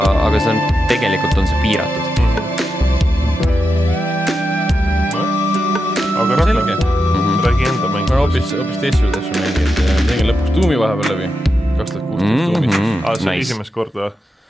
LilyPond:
<<
  \new Staff \with { instrumentName = "Flute" } { \time 4/4 \key d \dorian \tempo 4 = 71 a''2. r4 | r8 g''4. d'''4 e'''4 | d'''2 r2 | r1 | }
  \new Staff \with { instrumentName = "String section" } { \time 4/4 \key d \dorian << { <c'' a''>1 | <g e''>1~ | <g e''>1 | r1 | } \\ { d''1~ | d''1~ | d''1 | r1 | } >> }
  \new Staff \with { instrumentName = "Felt piano" } { \time 4/4 \key d \dorian <d c' e' f' d''>1 | <e b e' g' d''>1 | <e b fis' g' b'>1 | <d c' e' f' d''>1 | }
  \new Staff \with { instrumentName = "Clean electric guitar" } { \time 4/4 \key d \dorian <d f c' e'>4 c'8 f8 c'8 <f c' e'>4. | e4 d'8 g8 d'8 <g d' fis'>4. | <e fis'>4 d'8 g8 d'8 <g d' fis'>4. | d4 <f c' e'>2. | }
  \new Staff \with { instrumentName = "Analog synth bass" } { \clef bass \time 4/4 \key d \dorian d,8 r16 e,16 r8 d,8 r4 r16 c,16 d,8 | e,8. r8. d,8 r2 | e,8 r16 fis,16 r8 e,8 r4 r16 d,16 cis,8 | d,8. r8. c,8 r2 | }
  \new DrumStaff \with { instrumentName = "Drums" } \drummode { \time 4/4 <hh bd>8. bd16 <hh sn>8 <hh bd>8 hh8 <hh bd>16 ss16 <hh sn>8 bd8 | <hh bd>4 <hh sn>8 <hh bd>8 hh8 hh16 ss16 <hh sn>8 bd8 | <hh bd>8. bd16 <hh sn>8 <hh bd>8 hh8 <hh bd>16 <hh ss>16 <hh sn>32 sn32 sn32 sn32 sn32 sn32 sn32 sn32 | <hh bd>8 hh8 <hc hh>8 bd8 hh4 <hc hh>8 hh8 | }
>>